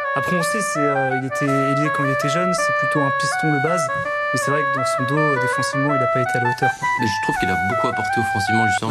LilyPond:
\new Staff \with { instrumentName = "Oboe" } { \time 4/4 \key d \major \tempo 4 = 82 cis''8 d''8 e''16 g''16 fis''16 d''16 e''8 cis''16 d''16 e''8 d''8 | cis''8 fis''8 e''16 cis''16 d''8 cis''8 e''16 cis''16 d''16 b'16 cis''16 d''16 | \key fis \phrygian e''8 fis''16 a''16 g''16 b''16 a''8 fis''8 e''16 fis''16 g''8 fis''8 | }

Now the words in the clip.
Après, on sait, c'est, euh, il était ailier quand il était jeune, c'est plutôt un piston de base. Mais c'est vrai que dans son dos, euh, défensivement, il n'a pas été à la hauteur. Mais je trouve qu'il a beaucoup apporté offensivement, justement.